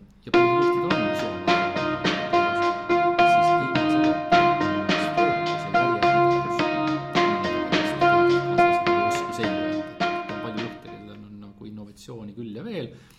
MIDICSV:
0, 0, Header, 1, 4, 480
1, 0, Start_track
1, 0, Key_signature, -4, "major"
1, 0, Tempo, 569260
1, 282, Time_signature, 5, 2, 24, 8
1, 10216, End_track
2, 0, Start_track
2, 0, Title_t, "Twelve-string acoustic guitar"
2, 0, Program_c, 0, 25
2, 283, Note_on_c, 0, 65, 72
2, 578, Note_off_c, 0, 65, 0
2, 762, Note_on_c, 0, 63, 67
2, 1058, Note_off_c, 0, 63, 0
2, 1243, Note_on_c, 0, 65, 69
2, 1391, Note_off_c, 0, 65, 0
2, 1482, Note_on_c, 0, 63, 60
2, 1630, Note_off_c, 0, 63, 0
2, 1722, Note_on_c, 0, 63, 70
2, 1870, Note_off_c, 0, 63, 0
2, 1964, Note_on_c, 0, 65, 65
2, 2259, Note_off_c, 0, 65, 0
2, 2440, Note_on_c, 0, 65, 59
2, 2589, Note_off_c, 0, 65, 0
2, 2686, Note_on_c, 0, 65, 70
2, 2980, Note_off_c, 0, 65, 0
2, 3162, Note_on_c, 0, 63, 69
2, 3457, Note_off_c, 0, 63, 0
2, 3640, Note_on_c, 0, 65, 73
2, 3788, Note_off_c, 0, 65, 0
2, 3882, Note_on_c, 0, 63, 63
2, 4029, Note_off_c, 0, 63, 0
2, 4120, Note_on_c, 0, 63, 77
2, 4268, Note_off_c, 0, 63, 0
2, 4360, Note_on_c, 0, 65, 65
2, 4655, Note_off_c, 0, 65, 0
2, 4841, Note_on_c, 0, 65, 61
2, 4988, Note_off_c, 0, 65, 0
2, 5079, Note_on_c, 0, 65, 72
2, 5373, Note_off_c, 0, 65, 0
2, 5559, Note_on_c, 0, 63, 72
2, 5853, Note_off_c, 0, 63, 0
2, 6041, Note_on_c, 0, 65, 72
2, 6187, Note_off_c, 0, 65, 0
2, 6276, Note_on_c, 0, 63, 64
2, 6423, Note_off_c, 0, 63, 0
2, 6516, Note_on_c, 0, 63, 74
2, 6663, Note_off_c, 0, 63, 0
2, 6756, Note_on_c, 0, 65, 68
2, 7050, Note_off_c, 0, 65, 0
2, 7235, Note_on_c, 0, 65, 69
2, 7382, Note_off_c, 0, 65, 0
2, 7475, Note_on_c, 0, 65, 68
2, 7770, Note_off_c, 0, 65, 0
2, 7959, Note_on_c, 0, 63, 73
2, 8253, Note_off_c, 0, 63, 0
2, 8438, Note_on_c, 0, 65, 68
2, 8585, Note_off_c, 0, 65, 0
2, 8677, Note_on_c, 0, 63, 60
2, 8825, Note_off_c, 0, 63, 0
2, 8923, Note_on_c, 0, 63, 69
2, 9069, Note_off_c, 0, 63, 0
2, 9168, Note_on_c, 0, 65, 62
2, 9460, Note_off_c, 0, 65, 0
2, 9645, Note_on_c, 0, 65, 66
2, 9791, Note_off_c, 0, 65, 0
2, 10216, End_track
3, 0, Start_track
3, 0, Title_t, "Upright bass"
3, 0, Program_c, 1, 32
3, 286, Note_on_c, 1, 32, 68
3, 611, Note_off_c, 1, 32, 0
3, 649, Note_on_c, 1, 29, 68
3, 755, Note_off_c, 1, 29, 0
3, 888, Note_on_c, 1, 32, 69
3, 1103, Note_off_c, 1, 32, 0
3, 1246, Note_on_c, 1, 29, 69
3, 1354, Note_off_c, 1, 29, 0
3, 1486, Note_on_c, 1, 36, 83
3, 1702, Note_off_c, 1, 36, 0
3, 1851, Note_on_c, 1, 32, 69
3, 2065, Note_off_c, 1, 32, 0
3, 2086, Note_on_c, 1, 44, 68
3, 2412, Note_off_c, 1, 44, 0
3, 2447, Note_on_c, 1, 39, 81
3, 2555, Note_off_c, 1, 39, 0
3, 2687, Note_on_c, 1, 39, 77
3, 3012, Note_off_c, 1, 39, 0
3, 3046, Note_on_c, 1, 37, 65
3, 3154, Note_off_c, 1, 37, 0
3, 3284, Note_on_c, 1, 39, 72
3, 3501, Note_off_c, 1, 39, 0
3, 3641, Note_on_c, 1, 37, 75
3, 3751, Note_off_c, 1, 37, 0
3, 3887, Note_on_c, 1, 43, 78
3, 4101, Note_off_c, 1, 43, 0
3, 4240, Note_on_c, 1, 39, 73
3, 4457, Note_off_c, 1, 39, 0
3, 4478, Note_on_c, 1, 51, 71
3, 4805, Note_off_c, 1, 51, 0
3, 4837, Note_on_c, 1, 34, 85
3, 4947, Note_off_c, 1, 34, 0
3, 5080, Note_on_c, 1, 37, 79
3, 5405, Note_off_c, 1, 37, 0
3, 5438, Note_on_c, 1, 34, 73
3, 5547, Note_off_c, 1, 34, 0
3, 5680, Note_on_c, 1, 37, 73
3, 5896, Note_off_c, 1, 37, 0
3, 6036, Note_on_c, 1, 34, 76
3, 6145, Note_off_c, 1, 34, 0
3, 6280, Note_on_c, 1, 41, 81
3, 6495, Note_off_c, 1, 41, 0
3, 6638, Note_on_c, 1, 37, 73
3, 6854, Note_off_c, 1, 37, 0
3, 6870, Note_on_c, 1, 49, 69
3, 7199, Note_off_c, 1, 49, 0
3, 7235, Note_on_c, 1, 32, 79
3, 7343, Note_off_c, 1, 32, 0
3, 7476, Note_on_c, 1, 32, 79
3, 7802, Note_off_c, 1, 32, 0
3, 7835, Note_on_c, 1, 31, 68
3, 7943, Note_off_c, 1, 31, 0
3, 8072, Note_on_c, 1, 32, 67
3, 8291, Note_off_c, 1, 32, 0
3, 8436, Note_on_c, 1, 31, 78
3, 8544, Note_off_c, 1, 31, 0
3, 8677, Note_on_c, 1, 36, 77
3, 8894, Note_off_c, 1, 36, 0
3, 9036, Note_on_c, 1, 32, 69
3, 9254, Note_off_c, 1, 32, 0
3, 9284, Note_on_c, 1, 44, 70
3, 9608, Note_off_c, 1, 44, 0
3, 9643, Note_on_c, 1, 39, 73
3, 9750, Note_off_c, 1, 39, 0
3, 10216, End_track
4, 0, Start_track
4, 0, Title_t, "Drums"
4, 284, Note_on_c, 9, 42, 65
4, 285, Note_on_c, 9, 36, 86
4, 368, Note_off_c, 9, 42, 0
4, 369, Note_off_c, 9, 36, 0
4, 521, Note_on_c, 9, 42, 55
4, 606, Note_off_c, 9, 42, 0
4, 762, Note_on_c, 9, 42, 72
4, 766, Note_on_c, 9, 36, 91
4, 846, Note_off_c, 9, 42, 0
4, 850, Note_off_c, 9, 36, 0
4, 1005, Note_on_c, 9, 42, 50
4, 1006, Note_on_c, 9, 36, 57
4, 1089, Note_off_c, 9, 42, 0
4, 1090, Note_off_c, 9, 36, 0
4, 1244, Note_on_c, 9, 38, 88
4, 1244, Note_on_c, 9, 42, 73
4, 1329, Note_off_c, 9, 38, 0
4, 1329, Note_off_c, 9, 42, 0
4, 1491, Note_on_c, 9, 42, 55
4, 1575, Note_off_c, 9, 42, 0
4, 1728, Note_on_c, 9, 38, 93
4, 1728, Note_on_c, 9, 42, 68
4, 1812, Note_off_c, 9, 38, 0
4, 1812, Note_off_c, 9, 42, 0
4, 1970, Note_on_c, 9, 42, 56
4, 2055, Note_off_c, 9, 42, 0
4, 2209, Note_on_c, 9, 42, 70
4, 2294, Note_off_c, 9, 42, 0
4, 2450, Note_on_c, 9, 42, 51
4, 2534, Note_off_c, 9, 42, 0
4, 2688, Note_on_c, 9, 36, 87
4, 2691, Note_on_c, 9, 42, 64
4, 2772, Note_off_c, 9, 36, 0
4, 2776, Note_off_c, 9, 42, 0
4, 2928, Note_on_c, 9, 42, 54
4, 3012, Note_off_c, 9, 42, 0
4, 3166, Note_on_c, 9, 36, 90
4, 3168, Note_on_c, 9, 42, 65
4, 3250, Note_off_c, 9, 36, 0
4, 3252, Note_off_c, 9, 42, 0
4, 3404, Note_on_c, 9, 42, 49
4, 3405, Note_on_c, 9, 36, 58
4, 3488, Note_off_c, 9, 42, 0
4, 3490, Note_off_c, 9, 36, 0
4, 3645, Note_on_c, 9, 38, 88
4, 3645, Note_on_c, 9, 42, 63
4, 3730, Note_off_c, 9, 38, 0
4, 3730, Note_off_c, 9, 42, 0
4, 3888, Note_on_c, 9, 42, 49
4, 3972, Note_off_c, 9, 42, 0
4, 4123, Note_on_c, 9, 38, 90
4, 4123, Note_on_c, 9, 42, 66
4, 4208, Note_off_c, 9, 38, 0
4, 4208, Note_off_c, 9, 42, 0
4, 4363, Note_on_c, 9, 42, 52
4, 4448, Note_off_c, 9, 42, 0
4, 4605, Note_on_c, 9, 42, 72
4, 4689, Note_off_c, 9, 42, 0
4, 4845, Note_on_c, 9, 42, 52
4, 4930, Note_off_c, 9, 42, 0
4, 5081, Note_on_c, 9, 36, 88
4, 5081, Note_on_c, 9, 42, 72
4, 5165, Note_off_c, 9, 36, 0
4, 5165, Note_off_c, 9, 42, 0
4, 5318, Note_on_c, 9, 42, 57
4, 5402, Note_off_c, 9, 42, 0
4, 5557, Note_on_c, 9, 42, 72
4, 5559, Note_on_c, 9, 36, 92
4, 5641, Note_off_c, 9, 42, 0
4, 5643, Note_off_c, 9, 36, 0
4, 5795, Note_on_c, 9, 42, 53
4, 5797, Note_on_c, 9, 36, 59
4, 5880, Note_off_c, 9, 42, 0
4, 5881, Note_off_c, 9, 36, 0
4, 6029, Note_on_c, 9, 38, 89
4, 6029, Note_on_c, 9, 42, 78
4, 6114, Note_off_c, 9, 38, 0
4, 6114, Note_off_c, 9, 42, 0
4, 6271, Note_on_c, 9, 42, 55
4, 6355, Note_off_c, 9, 42, 0
4, 6511, Note_on_c, 9, 38, 94
4, 6511, Note_on_c, 9, 42, 70
4, 6595, Note_off_c, 9, 38, 0
4, 6595, Note_off_c, 9, 42, 0
4, 6755, Note_on_c, 9, 42, 57
4, 6840, Note_off_c, 9, 42, 0
4, 6993, Note_on_c, 9, 42, 66
4, 7078, Note_off_c, 9, 42, 0
4, 7232, Note_on_c, 9, 42, 52
4, 7317, Note_off_c, 9, 42, 0
4, 7475, Note_on_c, 9, 36, 89
4, 7475, Note_on_c, 9, 42, 61
4, 7559, Note_off_c, 9, 42, 0
4, 7560, Note_off_c, 9, 36, 0
4, 7713, Note_on_c, 9, 42, 52
4, 7715, Note_on_c, 9, 36, 67
4, 7797, Note_off_c, 9, 42, 0
4, 7800, Note_off_c, 9, 36, 0
4, 7952, Note_on_c, 9, 42, 68
4, 7955, Note_on_c, 9, 36, 89
4, 8037, Note_off_c, 9, 42, 0
4, 8039, Note_off_c, 9, 36, 0
4, 8196, Note_on_c, 9, 42, 52
4, 8280, Note_off_c, 9, 42, 0
4, 8433, Note_on_c, 9, 38, 90
4, 8433, Note_on_c, 9, 42, 67
4, 8518, Note_off_c, 9, 38, 0
4, 8518, Note_off_c, 9, 42, 0
4, 8678, Note_on_c, 9, 36, 67
4, 8678, Note_on_c, 9, 42, 54
4, 8762, Note_off_c, 9, 36, 0
4, 8762, Note_off_c, 9, 42, 0
4, 8915, Note_on_c, 9, 38, 94
4, 8915, Note_on_c, 9, 42, 70
4, 9000, Note_off_c, 9, 38, 0
4, 9000, Note_off_c, 9, 42, 0
4, 9162, Note_on_c, 9, 38, 31
4, 9162, Note_on_c, 9, 42, 56
4, 9247, Note_off_c, 9, 38, 0
4, 9247, Note_off_c, 9, 42, 0
4, 9398, Note_on_c, 9, 42, 76
4, 9400, Note_on_c, 9, 36, 93
4, 9482, Note_off_c, 9, 42, 0
4, 9484, Note_off_c, 9, 36, 0
4, 9639, Note_on_c, 9, 38, 29
4, 9639, Note_on_c, 9, 42, 53
4, 9724, Note_off_c, 9, 38, 0
4, 9724, Note_off_c, 9, 42, 0
4, 10216, End_track
0, 0, End_of_file